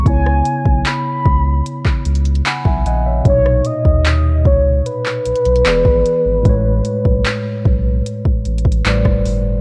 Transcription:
0.03 0.42 C#2 loud
0.03 2.40 C#3 medium
0.03 2.41 B3 medium
0.03 kick loud
0.03 closed hi-hat medium
0.07 2.43 E4 medium
0.07 2.44 C#5 medium
0.07 0.89 G#5 loud
0.26 cross-stick medium
0.45 closed hi-hat medium
0.65 0.84 B1 medium
0.65 kick loud
0.85 2.06 B5 loud
0.85 clap loud
0.85 closed hi-hat medium
1.25 1.62 C#2 medium
1.25 kick loud
1.66 closed hi-hat medium
1.85 kick medium
1.85 clap medium
2.05 2.42 C#2 medium
2.05 closed hi-hat medium
2.15 closed hi-hat medium
2.25 closed hi-hat medium
2.35 closed hi-hat soft
2.46 2.83 F#5 medium
2.46 2.65 G#5 medium
2.46 2.65 B5 medium
2.46 clap loud
2.46 closed hi-hat medium
2.65 2.84 B1 medium
2.65 2.85 E5 medium
2.65 2.85 G#5 medium
2.65 kick loud
2.86 3.22 A#1 medium
2.86 3.06 D#5 medium
2.86 3.05 F#5 medium
2.86 3.23 G#5 medium
2.86 closed hi-hat medium
3.06 3.29 C#5 medium
3.06 3.44 E5 medium
3.23 3.62 B1 loud
3.23 5.62 A#2 medium
3.23 5.60 B2 medium
3.23 3.68 C#5 loud
3.23 kick loud
3.23 closed hi-hat medium
3.28 3.33 D4 medium
3.28 5.64 C#5 medium
3.34 5.66 D#4 medium
3.46 cross-stick medium
3.65 4.48 D#5 loud
3.65 closed hi-hat medium
3.85 4.47 D#2 medium
3.85 kick loud
4.05 clap loud
4.05 closed hi-hat medium
4.45 4.82 C#2 medium
4.45 4.88 C#5 loud
4.45 kick loud
4.86 8.86 B4 medium
4.86 closed hi-hat medium
5.06 clap medium
5.26 5.34 B1 soft
5.26 closed hi-hat medium
5.36 closed hi-hat medium
5.45 5.64 B1 medium
5.45 closed hi-hat medium
5.56 closed hi-hat soft
5.65 5.84 E1 loud
5.65 6.45 E3 medium
5.65 6.46 B3 medium
5.65 6.46 G#4 medium
5.65 6.47 D5 medium
5.65 clap loud
5.65 closed hi-hat medium
5.85 6.04 G#1 medium
5.85 kick loud
6.06 closed hi-hat medium
6.26 6.44 G#1 medium
6.43 6.82 A1 loud
6.43 8.80 A2 medium
6.43 8.81 G#3 medium
6.43 kick loud
6.43 closed hi-hat medium
6.47 8.82 B4 medium
6.47 8.84 C#5 medium
6.85 closed hi-hat medium
7.05 7.24 B1 loud
7.05 kick loud
7.25 clap loud
7.25 closed hi-hat medium
7.65 8.02 B1 medium
7.65 kick loud
8.06 closed hi-hat medium
8.25 kick medium
8.45 8.82 A1 medium
8.45 closed hi-hat soft
8.58 closed hi-hat medium
8.65 kick medium
8.72 closed hi-hat medium
8.85 9.04 A1 loud
8.85 9.61 A2 medium
8.85 9.61 G3 medium
8.85 9.61 B4 medium
8.85 9.61 C5 medium
8.85 9.61 D5 medium
8.85 clap loud
8.85 closed hi-hat medium
9.05 9.24 F#1 medium
9.05 kick loud
9.05 cross-stick medium
9.26 9.61 G1 medium
9.26 open hi-hat medium

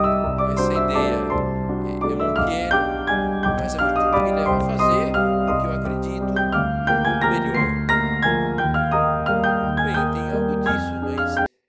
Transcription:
0.00 0.24 C2 medium
0.00 0.20 G3 soft
0.00 0.26 D#4 medium
0.00 0.26 G4 medium
0.00 0.26 D5 medium
0.00 0.26 D#5 medium
0.00 0.26 C6 medium
0.00 0.26 D6 medium
0.00 0.27 D#6 medium
0.00 0.40 E6 medium
0.06 0.39 E5 medium
0.24 0.59 C2 medium
0.38 0.58 D5 medium
0.38 0.58 D6 medium
0.57 0.93 D4 soft
0.57 0.93 F#4 medium
0.57 0.76 C5 medium
0.57 0.77 C6 medium
0.75 0.95 E5 medium
0.75 0.96 E6 medium
0.94 1.29 A3 soft
0.94 1.30 D4 soft
0.94 1.30 F#4 medium
0.94 1.30 D5 medium
0.94 1.30 A5 medium
0.94 1.32 D6 medium
1.30 1.67 C2 soft
1.30 1.99 C5 medium
1.30 1.99 A5 medium
1.30 2.03 C6 medium
1.69 2.01 D4 soft
1.69 2.01 F#4 medium
2.01 2.36 A3 soft
2.01 2.36 D4 soft
2.01 2.36 F#4 soft
2.01 2.20 D5 medium
2.01 2.21 D6 medium
2.20 2.37 E5 medium
2.20 2.38 E6 medium
2.36 2.72 B1 medium
2.36 2.70 F5 medium
2.36 2.70 D6 medium
2.36 2.72 F6 medium
2.71 3.06 D4 soft
2.71 3.06 G4 medium
2.71 3.06 G5 medium
2.71 3.06 D6 medium
2.71 3.08 G6 loud
3.07 3.42 G3 soft
3.07 3.42 D4 soft
3.07 3.42 G4 soft
3.07 3.42 G#5 medium
3.07 3.44 G#6 medium
3.43 3.79 B1 medium
3.43 3.77 G5 medium
3.43 3.77 D6 medium
3.43 3.79 G6 medium
3.79 4.12 D4 soft
3.79 4.12 G4 medium
3.79 3.96 F5 medium
3.79 3.97 F6 medium
3.96 4.14 D#5 medium
3.96 4.14 D#6 medium
4.13 4.45 G3 soft
4.13 4.46 D4 soft
4.13 4.46 G4 soft
4.13 4.46 D5 medium
4.13 4.46 B5 medium
4.13 4.48 D6 medium
4.46 4.80 C2 medium
4.46 4.79 C5 medium
4.46 4.79 G5 medium
4.46 4.78 C6 medium
4.79 5.13 C4 soft
4.79 5.13 G4 soft
4.79 5.13 D#5 medium
4.79 5.13 C6 medium
4.79 5.15 D#6 loud
5.14 5.47 G3 soft
5.14 5.47 C4 soft
5.14 5.48 G4 soft
5.14 5.48 F5 medium
5.14 5.49 F6 medium
5.47 5.83 C2 medium
5.47 6.15 D#5 medium
5.47 6.15 C6 medium
5.47 6.19 D#6 medium
5.84 6.17 C4 soft
5.84 6.17 G4 medium
6.21 6.52 G3 soft
6.21 6.52 C4 soft
6.21 6.52 G4 medium
6.36 6.53 G5 medium
6.36 6.54 G6 medium
6.52 6.87 D2 medium
6.52 6.85 F5 medium
6.52 6.85 D6 medium
6.52 6.87 F6 medium
6.87 7.20 A#3 soft
6.87 7.20 A#4 soft
6.87 7.04 G5 medium
6.87 7.05 G6 medium
7.05 7.22 G#5 medium
7.05 7.22 G#6 medium
7.22 7.54 F3 soft
7.22 7.54 A#3 soft
7.22 7.54 A#4 soft
7.22 7.54 A#5 medium
7.22 7.54 F6 medium
7.22 7.56 A#6 medium
7.54 7.89 D2 medium
7.54 7.87 C6 medium
7.54 7.89 C7 medium
7.89 8.21 A#3 soft
7.89 8.22 A#4 medium
7.89 8.22 A#5 medium
7.89 8.22 F6 medium
7.89 8.24 A#6 loud
8.22 8.56 F3 soft
8.22 8.56 A#3 soft
8.22 8.56 A#4 soft
8.22 8.57 G#5 medium
8.22 8.58 G#6 medium
8.58 8.92 D#2 medium
8.58 8.75 G5 medium
8.58 8.75 G6 medium
8.74 8.91 F5 medium
8.74 8.92 F6 medium
8.91 9.25 A#3 soft
8.91 9.25 A#4 medium
8.91 9.26 D#5 medium
8.91 9.26 A#5 medium
8.91 9.28 D#6 medium
9.26 9.59 G3 soft
9.26 9.59 A#3 soft
9.26 9.60 A#4 soft
9.26 9.44 F5 medium
9.26 9.45 F6 medium
9.44 9.76 G5 medium
9.44 9.76 D#6 medium
9.44 9.78 G6 medium
9.63 9.95 D#2 soft
9.77 9.95 G#5 medium
9.77 9.95 G#6 medium
9.94 10.29 A#3 soft
9.94 10.29 A#4 medium
9.94 10.29 G5 medium
9.94 10.29 D#6 medium
9.94 10.31 G6 medium
10.32 10.63 G3 soft
10.32 10.64 A#3 soft
10.32 10.64 A#4 soft
10.66 11.01 F2 soft
10.66 11.17 G#5 medium
10.66 11.16 F6 medium
10.66 11.20 G#6 medium
11.02 11.35 D4 soft
11.02 11.35 G#4 soft
11.18 11.36 F5 medium
11.18 11.37 F6 medium
11.37 11.46 G#3 soft
11.37 11.46 D4 soft
11.37 11.46 G#4 soft
11.37 11.46 G5 medium
11.37 11.46 G6 medium

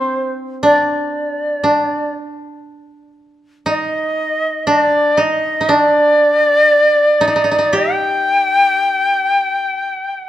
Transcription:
0.00 2.22 C4 medium
0.00 0.62 D4 soft
0.00 0.35 C5 medium
0.63 1.63 D4 medium
0.63 2.12 D5 medium
1.64 3.72 D4 medium
3.66 4.73 D#4 medium
3.66 4.65 D#5 medium
4.67 5.23 D4 medium
4.67 5.23 D5 medium
5.17 5.60 D#4 medium
5.17 5.74 D#5 medium
5.61 5.75 D#4 soft
5.69 7.27 D4 medium
5.69 7.79 D5 medium
7.21 7.27 D#4 medium
7.28 7.35 D#4 soft
7.36 7.44 D#4 medium
7.44 7.51 D#4 soft
7.51 7.58 D#4 medium
7.58 9.93 D#4 soft
7.73 10.29 G4 medium
7.77 10.29 G5 medium

